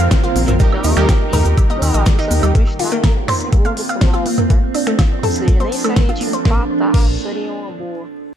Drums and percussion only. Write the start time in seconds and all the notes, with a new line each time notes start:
0.11 kick, snare, closed hi-hat, cabasa, high woodblock
0.24 closed hi-hat
0.36 open hi-hat, high conga, cabasa
0.48 closed hi-hat, mid tom, cabasa, high woodblock
0.60 kick, closed hi-hat, cabasa
0.72 high woodblock
0.84 open hi-hat, cabasa
0.97 finger snap, closed hi-hat, cabasa, high woodblock
1.09 kick, snare, closed hi-hat, high conga, cabasa
1.33 mid tom, open hi-hat, cabasa, high woodblock
1.45 closed hi-hat, cabasa
1.58 kick, closed hi-hat, cabasa, high woodblock
1.70 closed hi-hat, high conga
1.82 open hi-hat, cabasa, high woodblock
1.94 closed hi-hat, cabasa
2.06 kick, snare, closed hi-hat, cabasa
2.19 closed hi-hat, high woodblock
2.31 open hi-hat, high conga, cabasa
2.43 closed hi-hat, cabasa, high woodblock
2.55 kick, closed hi-hat
2.67 high woodblock
2.79 open hi-hat
2.92 closed hi-hat
3.04 kick, snare, closed hi-hat, high conga, high woodblock
3.28 finger snap, mid tom, open hi-hat, high woodblock
3.40 closed hi-hat
3.52 kick, closed hi-hat, high woodblock
3.65 closed hi-hat, high conga
3.77 open hi-hat
3.89 closed hi-hat, high woodblock
4.01 kick, snare, closed hi-hat
4.14 closed hi-hat, high woodblock
4.26 open hi-hat, high conga
4.38 closed hi-hat, mid tom, high woodblock
4.50 kick, closed hi-hat
4.74 open hi-hat, high woodblock
4.87 finger snap, closed hi-hat
4.99 kick, snare, closed hi-hat, high conga, high woodblock
5.23 mid tom, open hi-hat, high woodblock
5.36 closed hi-hat
5.48 kick, closed hi-hat
5.60 closed hi-hat, high conga, high woodblock
5.72 open hi-hat
5.84 closed hi-hat, high woodblock
5.96 kick, snare, closed hi-hat
6.09 closed hi-hat, high woodblock
6.21 open hi-hat, high conga
6.33 closed hi-hat
6.45 kick, snare
6.94 kick, crash